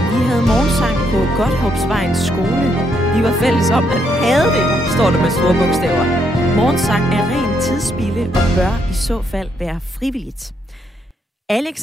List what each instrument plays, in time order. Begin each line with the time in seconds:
Already playing: trombone section C3 G#3, cello section F3, clarinet F4, oboe G4, viola section G#4, french horn section A#4, violin section A#5, flute A#5
0.04 timpani F2
0.10 tuba F1, timpani F2, double bass section F2, oboe G#4, french horn section C5, violin section F5 C6, flute C6
0.19 timpani F2
0.26 tuba F1, timpani F2, double bass section F2, violin section G#5
0.34 timpani F2
0.45 tuba F1, double bass section F1, timpani F2, cello section F2, viola section C4 D4, oboe A#4, french horn section D5, violin section D6, flute D6, concert bass drum, snare, crash
0.63 viola section A#3 D4
0.80 trombone section C3 A#3, viola section C4 D4
0.95 tuba F1, double bass section F1, cello section F2, viola section A#3 D4, oboe F4, french horn section C5, violin section C6, flute C6, concert bass drum, snare
1.11 viola section C4 D4, oboe G4, french horn section A#4, violin section A#5, flute A#5
1.29 trombone section C3 A#3, viola section A#3 D4
1.44 tuba F1, double bass section F1, timpani F2, cello section F2, viola section D#3 C4, oboe G4, french horn section C5, violin section C6, flute C6, concert bass drum, snare
1.60 viola section G3 D#4, oboe D#4, french horn section G4, violin section G5, flute G5
1.78 trombone section C3 G3, viola section D#3 C4, snare
1.93 tuba F1, double bass section F1, cello section F2, viola section G3 D#4, oboe D4, french horn section F4, violin section F5, flute F5, concert bass drum, snare
2.11 viola section D#3 C4
2.26 trombone section C3 G3, viola section G3 D#4, oboe C4, french horn section D#4, violin section D#5, flute D#5
2.42 tuba F1, double bass section F1, cello section F2, timpani F2, viola section F3 C4, oboe C4, french horn section F4, violin section F5, flute F5, concert bass drum, snare
2.61 viola section G#3 F4
2.74 trombone section C3 G#3, viola section F3 C4, oboe D#4, french horn section G4, violin section G5, flute G5, snare
2.91 tuba F1, double bass section F1, cello section F2, viola section G#3 F4, oboe F4, french horn section G#4, violin section G#5, flute G#5, concert bass drum, snare
3.07 viola section F3 C4
3.23 trombone section C3 G#3, viola section G#3 F4, oboe F4, french horn section G#4, flute G#5, violin section G#5, snare
3.38 tuba F1, double bass section F1, cello section F2, viola section A#3 D4, oboe G4, french horn section A#4, violin section A#5, flute A#5, concert bass drum, snare
3.57 viola section G3 A#3
3.71 trombone section D3 G3, viola section A#3 D4, snare
3.88 double bass section F1, tuba F1, cello section F2, viola section G3 A#3, oboe G#4, french horn section C5, violin section C6, flute C6, concert bass drum, snare
4.05 viola section A#3 D4, oboe A#4, french horn section D5, violin section D6, flute D6, snare
4.20 trombone section D3 G3, viola section G3 A#3, snare
4.37 tuba F1, double bass section F1, cello section F2, timpani F2, viola section D#3 A#3, oboe A#4, french horn section D#5, violin section D#6, flute D#6, concert bass drum, snare, crash
4.53 viola section G3 D#4
4.69 trombone section D#3 G3, viola section D#3 A#3
4.86 tuba F1, double bass section F1, cello section F2, viola section G3 D#4, oboe G#4, french horn section C5, violin section C6, flute C6, concert bass drum, snare
5.02 viola section D#3 A#3, oboe G4, french horn section A#4, violin section A#5, flute A#5
5.18 trombone section D#3 G3, viola section G3 D#4
5.35 tuba F1, double bass section F1, cello section F2, viola section D#3 A#3, oboe G#4, french horn section C5, violin section C6, flute C6, concert bass drum, snare
5.51 viola section G3 D#4, oboe D#4, french horn section G4, violin section G5, flute G5
5.69 trombone section D#3 G3, viola section D#3 A#3, snare
5.84 tuba F1, double bass section F1, cello section F2, viola section G3 D#4, oboe D4, french horn section F4, violin section F5, flute F5, concert bass drum, snare
6.02 viola section D#3 A#3
6.17 trombone section D#3 G3, viola section G3 D#4, oboe C4, french horn section D#4, violin section D#5, flute D#5
6.33 tuba F1, double bass section F1, cello section F2, timpani F2, viola section F3 C4, oboe C4, french horn section F4, violin section F5, flute F5, concert bass drum, snare
6.51 viola section G#3 F4
6.66 trombone section C3 G#3, viola section F3 C4, oboe D#4, french horn section G4, violin section G5, flute G5, snare
6.83 tuba F1, double bass section F1, cello section F2, viola section G#3 F4, oboe F4, french horn section G#4, violin section G#5, flute G#5, concert bass drum, snare
7.01 viola section F3 C4
7.16 trombone section C3 G#3, viola section G#3 F4, oboe F4, french horn section G#4, violin section G#5, flute G#5, snare
7.31 double bass section F1, tuba F1, cello section F2, viola section F3 C4, oboe G#4, french horn section C5, violin section C6, flute C6, concert bass drum, snare
7.51 viola section G#3 F4
7.66 trombone section C3 G#3, viola section F3 C4, snare
7.83 double bass section F1, tuba F1, cello section F2, viola section G#3 F4, concert bass drum, snare
8.00 viola section F3 C4, snare
8.18 trombone section C3 G#3, viola section G#3 F4, snare
8.33 tuba F1, double bass section F1, cello section F2, timpani F2, trombone section C3 G#3, viola section G#3 F4, oboe G#4, flute C5, violin section F5, french horn section F5, concert bass drum, snare, crash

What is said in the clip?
vi havde morgensang på Godthåbsvejens skole. Vi var fælles om at have det, står der med store bogstaver. Morgensang er ren tidsspilde og bør i så fald være frivilligt. Alex